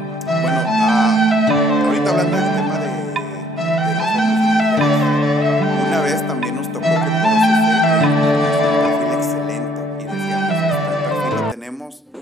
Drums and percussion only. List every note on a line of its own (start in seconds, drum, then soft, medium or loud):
0.68 high woodblock soft
1.50 high woodblock medium
2.33 high woodblock soft
2.33 low woodblock soft
3.16 high woodblock medium
3.99 high woodblock soft
4.81 high woodblock medium
5.62 high woodblock soft
6.43 high woodblock medium
7.24 high woodblock soft
8.03 high woodblock medium
8.85 high woodblock medium
8.85 low woodblock soft